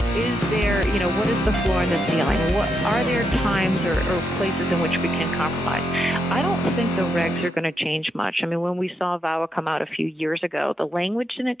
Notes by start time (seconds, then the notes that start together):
Already playing: A#2 F3 A#3
0.00 A#2, kick
0.21 A#1, open hi-hat
0.41 C#2, snare, open hi-hat
0.61 B1 A#2 F3 A#3, kick, open hi-hat
0.82 C2 C3 G3 C4, kick, open hi-hat
1.03 C2, open hi-hat
1.24 C2, snare, open hi-hat
1.45 kick, open hi-hat
1.54 F5
1.66 C3 D#5, kick, open hi-hat
1.82 A#4
1.87 G2, open hi-hat
1.94 F5
2.08 A#2 D#5, snare, open hi-hat
2.21 A#4
2.27 G2 C3 G3 C4, kick, open hi-hat
2.35 D#5
2.48 C2 C3 G3 C4, kick, snare
2.69 C2, snare
2.81 snare
2.90 C2, snare
3.12 C2, snare
3.23 snare
3.31 C3, kick, snare
3.52 C2, snare
3.64 snare
3.73 D#2, snare
3.92 F1 F2 C3, kick, crash
3.96 F3